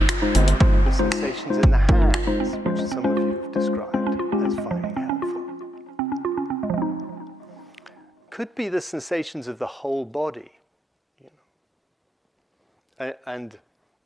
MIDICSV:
0, 0, Header, 1, 6, 480
1, 0, Start_track
1, 0, Key_signature, -4, "minor"
1, 0, Tempo, 512821
1, 563, Time_signature, 4, 2, 24, 8
1, 12946, End_track
2, 0, Start_track
2, 0, Title_t, "Tine electric piano"
2, 0, Program_c, 0, 4
2, 206, Note_on_c, 0, 56, 81
2, 207, Note_on_c, 0, 63, 77
2, 209, Note_on_c, 0, 65, 77
2, 211, Note_on_c, 0, 72, 91
2, 380, Note_off_c, 0, 56, 0
2, 380, Note_off_c, 0, 63, 0
2, 381, Note_off_c, 0, 65, 0
2, 382, Note_off_c, 0, 72, 0
2, 564, Note_on_c, 0, 56, 85
2, 565, Note_on_c, 0, 63, 77
2, 567, Note_on_c, 0, 65, 77
2, 569, Note_on_c, 0, 72, 91
2, 739, Note_off_c, 0, 56, 0
2, 739, Note_off_c, 0, 63, 0
2, 740, Note_off_c, 0, 65, 0
2, 741, Note_off_c, 0, 72, 0
2, 926, Note_on_c, 0, 56, 87
2, 927, Note_on_c, 0, 63, 79
2, 927, Note_on_c, 0, 65, 80
2, 929, Note_on_c, 0, 72, 97
2, 1158, Note_off_c, 0, 56, 0
2, 1158, Note_off_c, 0, 63, 0
2, 1159, Note_off_c, 0, 65, 0
2, 1160, Note_off_c, 0, 72, 0
2, 1400, Note_on_c, 0, 56, 79
2, 1403, Note_on_c, 0, 63, 72
2, 1404, Note_on_c, 0, 65, 74
2, 1406, Note_on_c, 0, 72, 90
2, 1577, Note_off_c, 0, 56, 0
2, 1578, Note_off_c, 0, 63, 0
2, 1579, Note_off_c, 0, 65, 0
2, 1580, Note_off_c, 0, 72, 0
2, 1764, Note_on_c, 0, 56, 79
2, 1765, Note_on_c, 0, 63, 75
2, 1765, Note_on_c, 0, 65, 76
2, 1768, Note_on_c, 0, 70, 88
2, 1939, Note_off_c, 0, 56, 0
2, 1939, Note_off_c, 0, 63, 0
2, 1939, Note_off_c, 0, 65, 0
2, 1941, Note_off_c, 0, 70, 0
2, 2123, Note_on_c, 0, 56, 83
2, 2125, Note_on_c, 0, 63, 74
2, 2126, Note_on_c, 0, 65, 74
2, 2127, Note_on_c, 0, 72, 94
2, 2298, Note_off_c, 0, 56, 0
2, 2299, Note_off_c, 0, 63, 0
2, 2300, Note_off_c, 0, 65, 0
2, 2300, Note_off_c, 0, 72, 0
2, 2482, Note_on_c, 0, 56, 82
2, 2485, Note_on_c, 0, 61, 76
2, 2486, Note_on_c, 0, 65, 73
2, 2489, Note_on_c, 0, 72, 92
2, 2658, Note_off_c, 0, 56, 0
2, 2659, Note_off_c, 0, 61, 0
2, 2660, Note_off_c, 0, 65, 0
2, 2661, Note_off_c, 0, 72, 0
2, 2845, Note_on_c, 0, 56, 84
2, 2845, Note_on_c, 0, 61, 73
2, 2847, Note_on_c, 0, 65, 79
2, 2849, Note_on_c, 0, 72, 94
2, 3078, Note_off_c, 0, 56, 0
2, 3078, Note_off_c, 0, 61, 0
2, 3079, Note_off_c, 0, 65, 0
2, 3079, Note_off_c, 0, 72, 0
2, 3325, Note_on_c, 0, 56, 81
2, 3327, Note_on_c, 0, 61, 73
2, 3328, Note_on_c, 0, 65, 72
2, 3330, Note_on_c, 0, 72, 86
2, 3499, Note_off_c, 0, 56, 0
2, 3500, Note_off_c, 0, 61, 0
2, 3501, Note_off_c, 0, 65, 0
2, 3502, Note_off_c, 0, 72, 0
2, 3683, Note_on_c, 0, 56, 80
2, 3684, Note_on_c, 0, 61, 73
2, 3686, Note_on_c, 0, 65, 75
2, 3688, Note_on_c, 0, 72, 91
2, 3858, Note_off_c, 0, 56, 0
2, 3859, Note_off_c, 0, 61, 0
2, 3860, Note_off_c, 0, 65, 0
2, 3861, Note_off_c, 0, 72, 0
2, 4044, Note_on_c, 0, 56, 81
2, 4045, Note_on_c, 0, 61, 76
2, 4047, Note_on_c, 0, 65, 77
2, 4049, Note_on_c, 0, 67, 88
2, 4219, Note_off_c, 0, 56, 0
2, 4219, Note_off_c, 0, 61, 0
2, 4220, Note_off_c, 0, 65, 0
2, 4221, Note_off_c, 0, 67, 0
2, 12946, End_track
3, 0, Start_track
3, 0, Title_t, "Synth arpeggio sound"
3, 0, Program_c, 1, 84
3, 86, Note_on_c, 1, 65, 89
3, 194, Note_off_c, 1, 65, 0
3, 207, Note_on_c, 1, 63, 79
3, 314, Note_off_c, 1, 63, 0
3, 327, Note_on_c, 1, 60, 83
3, 435, Note_off_c, 1, 60, 0
3, 447, Note_on_c, 1, 56, 78
3, 554, Note_off_c, 1, 56, 0
3, 568, Note_on_c, 1, 53, 93
3, 675, Note_off_c, 1, 53, 0
3, 687, Note_on_c, 1, 56, 71
3, 795, Note_off_c, 1, 56, 0
3, 807, Note_on_c, 1, 60, 80
3, 915, Note_off_c, 1, 60, 0
3, 928, Note_on_c, 1, 63, 76
3, 1035, Note_off_c, 1, 63, 0
3, 1048, Note_on_c, 1, 65, 91
3, 1155, Note_off_c, 1, 65, 0
3, 1767, Note_on_c, 1, 60, 80
3, 1875, Note_off_c, 1, 60, 0
3, 1888, Note_on_c, 1, 63, 76
3, 1995, Note_off_c, 1, 63, 0
3, 2007, Note_on_c, 1, 65, 90
3, 2115, Note_off_c, 1, 65, 0
3, 2128, Note_on_c, 1, 63, 78
3, 2235, Note_off_c, 1, 63, 0
3, 2246, Note_on_c, 1, 60, 82
3, 2354, Note_off_c, 1, 60, 0
3, 2368, Note_on_c, 1, 56, 72
3, 2475, Note_off_c, 1, 56, 0
3, 2488, Note_on_c, 1, 53, 89
3, 2595, Note_off_c, 1, 53, 0
3, 2608, Note_on_c, 1, 56, 70
3, 2715, Note_off_c, 1, 56, 0
3, 2728, Note_on_c, 1, 60, 78
3, 2835, Note_off_c, 1, 60, 0
3, 2848, Note_on_c, 1, 61, 76
3, 2955, Note_off_c, 1, 61, 0
3, 2966, Note_on_c, 1, 65, 90
3, 3074, Note_off_c, 1, 65, 0
3, 3685, Note_on_c, 1, 60, 81
3, 3793, Note_off_c, 1, 60, 0
3, 3804, Note_on_c, 1, 61, 81
3, 3913, Note_off_c, 1, 61, 0
3, 3925, Note_on_c, 1, 65, 90
3, 4034, Note_off_c, 1, 65, 0
3, 4045, Note_on_c, 1, 61, 76
3, 4154, Note_off_c, 1, 61, 0
3, 4167, Note_on_c, 1, 60, 83
3, 4275, Note_off_c, 1, 60, 0
3, 4286, Note_on_c, 1, 56, 74
3, 4394, Note_off_c, 1, 56, 0
3, 4407, Note_on_c, 1, 53, 92
3, 4515, Note_off_c, 1, 53, 0
3, 4526, Note_on_c, 1, 56, 73
3, 4634, Note_off_c, 1, 56, 0
3, 4647, Note_on_c, 1, 60, 81
3, 4755, Note_off_c, 1, 60, 0
3, 4767, Note_on_c, 1, 61, 77
3, 4875, Note_off_c, 1, 61, 0
3, 4887, Note_on_c, 1, 65, 91
3, 4995, Note_off_c, 1, 65, 0
3, 5606, Note_on_c, 1, 60, 78
3, 5714, Note_off_c, 1, 60, 0
3, 5725, Note_on_c, 1, 61, 79
3, 5834, Note_off_c, 1, 61, 0
3, 5846, Note_on_c, 1, 65, 88
3, 5954, Note_off_c, 1, 65, 0
3, 5965, Note_on_c, 1, 61, 75
3, 6074, Note_off_c, 1, 61, 0
3, 6085, Note_on_c, 1, 60, 80
3, 6194, Note_off_c, 1, 60, 0
3, 6205, Note_on_c, 1, 56, 74
3, 6267, Note_on_c, 1, 53, 83
3, 6294, Note_off_c, 1, 56, 0
3, 6306, Note_on_c, 1, 56, 78
3, 6342, Note_on_c, 1, 60, 73
3, 6381, Note_on_c, 1, 63, 90
3, 10840, Note_off_c, 1, 53, 0
3, 10879, Note_off_c, 1, 56, 0
3, 10915, Note_off_c, 1, 60, 0
3, 10953, Note_off_c, 1, 63, 0
3, 12946, End_track
4, 0, Start_track
4, 0, Title_t, "Analog synth bass"
4, 0, Program_c, 2, 38
4, 327, Note_on_c, 2, 31, 95
4, 499, Note_off_c, 2, 31, 0
4, 12946, End_track
5, 0, Start_track
5, 0, Title_t, "Downlifter"
5, 0, Program_c, 3, 103
5, 0, Note_on_c, 3, 60, 77
5, 2485, Note_off_c, 3, 60, 0
5, 12946, End_track
6, 0, Start_track
6, 0, Title_t, "Drums"
6, 83, Note_on_c, 9, 26, 104
6, 86, Note_on_c, 9, 42, 79
6, 177, Note_off_c, 9, 26, 0
6, 179, Note_off_c, 9, 42, 0
6, 327, Note_on_c, 9, 42, 68
6, 420, Note_off_c, 9, 42, 0
6, 447, Note_on_c, 9, 42, 48
6, 541, Note_off_c, 9, 42, 0
6, 566, Note_on_c, 9, 36, 122
6, 660, Note_off_c, 9, 36, 0
6, 1046, Note_on_c, 9, 26, 106
6, 1140, Note_off_c, 9, 26, 0
6, 1527, Note_on_c, 9, 36, 92
6, 1621, Note_off_c, 9, 36, 0
6, 1766, Note_on_c, 9, 36, 97
6, 1860, Note_off_c, 9, 36, 0
6, 2003, Note_on_c, 9, 26, 100
6, 2096, Note_off_c, 9, 26, 0
6, 12946, End_track
0, 0, End_of_file